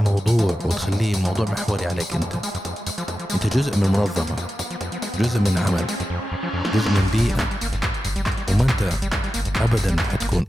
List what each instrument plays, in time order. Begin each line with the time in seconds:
Already playing: riser
0.06 acid bass F2, kick, closed hi-hat, tambourine
0.17 closed hi-hat, tambourine
0.27 acid bass F2, open hi-hat, tambourine
0.39 acid bass F3, closed hi-hat, tambourine
0.49 acid bass F2, kick, closed hi-hat, tambourine
0.60 acid bass F3, closed hi-hat, tambourine
0.71 acid bass G#3, open hi-hat, tambourine
0.82 acid bass F2, closed hi-hat, tambourine
0.92 acid bass F2, kick, closed hi-hat, tambourine
1.04 closed hi-hat, tambourine
1.14 acid bass F2, open hi-hat, tambourine
1.25 acid bass F3, closed hi-hat, tambourine
1.35 acid bass F2, kick, closed hi-hat, tambourine
1.47 acid bass F3, closed hi-hat, tambourine
1.57 acid bass G#3, open hi-hat, tambourine
1.68 acid bass F2, closed hi-hat, tambourine
1.79 acid bass F2, kick, closed hi-hat, tambourine
1.90 closed hi-hat, tambourine
2.00 acid bass F2, open hi-hat, tambourine
2.12 acid bass F3, closed hi-hat, tambourine
2.22 acid bass F2, kick, closed hi-hat, tambourine
2.33 acid bass F3, closed hi-hat, tambourine
2.43 acid bass G#3, open hi-hat, tambourine
2.55 acid bass F2, closed hi-hat, tambourine
2.65 acid bass F2, kick, closed hi-hat, tambourine
2.76 closed hi-hat, tambourine
2.86 acid bass F2, open hi-hat, tambourine
2.98 acid bass F3, closed hi-hat, tambourine
3.08 acid bass F2, kick, closed hi-hat, tambourine
3.19 acid bass F3, closed hi-hat, tambourine
3.30 acid bass G#3, open hi-hat, tambourine
3.41 acid bass F2, closed hi-hat, tambourine
3.51 acid bass F2, kick, closed hi-hat, tambourine
3.63 closed hi-hat, tambourine
3.73 acid bass F2, kick, open hi-hat, tambourine
3.84 acid bass F3, closed hi-hat, tambourine
3.94 acid bass F2, kick, closed hi-hat, tambourine
4.06 acid bass F3, closed hi-hat, tambourine
4.16 acid bass G#3, kick, open hi-hat, tambourine
4.27 acid bass F2, closed hi-hat
4.38 acid bass F2, kick, closed hi-hat, tambourine
4.49 closed hi-hat, tambourine
4.59 acid bass F2, kick, open hi-hat, tambourine
4.70 acid bass F3, closed hi-hat, tambourine
4.81 acid bass F2, kick, closed hi-hat, tambourine
4.92 acid bass F3, closed hi-hat, tambourine
5.02 acid bass G#3, kick, open hi-hat, tambourine
5.14 acid bass F2, closed hi-hat, tambourine
5.24 acid bass F2, kick, closed hi-hat, tambourine
5.35 kick, closed hi-hat, tambourine
5.45 acid bass F2, kick, open hi-hat, tambourine
5.57 acid bass F3, kick, closed hi-hat, tambourine
5.67 acid bass F2, kick, closed hi-hat, tambourine
5.78 acid bass F3, kick, closed hi-hat, tambourine
5.89 acid bass G#3, kick, open hi-hat, tambourine
6.00 acid bass F2, kick, closed hi-hat, tambourine
6.10 acid bass F2, reverse cymbal
6.32 acid bass F2
6.43 acid bass F3
6.53 acid bass F2
6.65 acid bass F3, snare
6.75 acid bass G#3
6.86 acid bass F2, snare
6.96 acid bass G2, kick, clap, closed hi-hat, crash, tambourine
7.08 closed hi-hat, tambourine
7.18 sub bass G1, acid bass G2, closed hi-hat, open hi-hat, tambourine
7.29 sub bass G1, acid bass G3, closed hi-hat, tambourine
7.39 acid bass G2, kick, snare, clap, closed hi-hat, tambourine
7.51 acid bass G3, closed hi-hat, tambourine
7.61 sub bass G1, acid bass A#3, closed hi-hat, open hi-hat, tambourine
7.73 sub bass G1, acid bass G2, snare, closed hi-hat, tambourine
7.83 acid bass G2, kick, clap, closed hi-hat, tambourine
7.94 closed hi-hat, tambourine
8.04 sub bass G1, acid bass G2, closed hi-hat, open hi-hat, tambourine
8.16 sub bass G1, acid bass G3, closed hi-hat, tambourine
8.26 acid bass G2, kick, snare, clap, closed hi-hat, tambourine
8.32 closed hi-hat
8.37 acid bass G3, snare, closed hi-hat, tambourine
8.47 sub bass G1, acid bass A#3, closed hi-hat, open hi-hat, tambourine
8.59 sub bass G1, acid bass G2, closed hi-hat, tambourine
8.69 acid bass G2, kick, clap, closed hi-hat, tambourine
8.80 snare, closed hi-hat, tambourine
8.91 sub bass G1, acid bass G2, closed hi-hat, open hi-hat, tambourine
9.02 sub bass G1, acid bass G3, closed hi-hat, tambourine
9.12 acid bass G2, kick, snare, clap, closed hi-hat, tambourine
9.24 acid bass G3, snare, closed hi-hat, tambourine
9.34 sub bass G1, acid bass A#3, closed hi-hat, open hi-hat, tambourine
9.45 sub bass G1, acid bass G2, closed hi-hat, tambourine
9.55 acid bass G2, kick, clap, closed hi-hat, tambourine
9.67 closed hi-hat, tambourine
9.77 sub bass G1, acid bass G2, closed hi-hat, open hi-hat, tambourine
9.88 sub bass G1, acid bass G3, closed hi-hat, tambourine
9.98 acid bass G2, kick, snare, clap, closed hi-hat, tambourine
10.04 closed hi-hat
10.10 acid bass G3, closed hi-hat, tambourine
10.20 sub bass G1, acid bass A#3, closed hi-hat, open hi-hat, tambourine
10.32 sub bass G1, acid bass G2, snare, open hi-hat, tambourine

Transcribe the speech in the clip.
موضوع وتخليه الموضوع محوري عليك أنت. أنت جزء من منظمة. جزء من عمل. جزء من بيئة. وما أنت ابدا حتكون